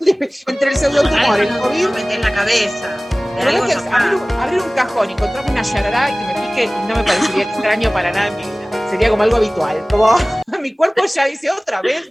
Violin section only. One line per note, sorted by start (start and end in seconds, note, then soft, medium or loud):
0.48 0.75 C#5 medium
0.78 1.94 D#5 medium
1.95 3.08 D#5 medium
3.13 4.01 A#4 medium
5.19 5.46 F#5 medium
5.49 6.66 G#5 medium
6.68 7.81 G#5 medium
7.86 8.69 D#5 medium
9.92 10.19 F5 medium
10.20 10.43 F#5 medium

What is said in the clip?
entre el pseudotumor, Para el no, COVID, no metes la cabeza. La verdad es que abrir un, abrir un cajón y encontrarme una yarará y que me pique no me parecería extraño para nada en mi vida. Sería como algo habitual. Como mi cuerpo ya dice otra vez.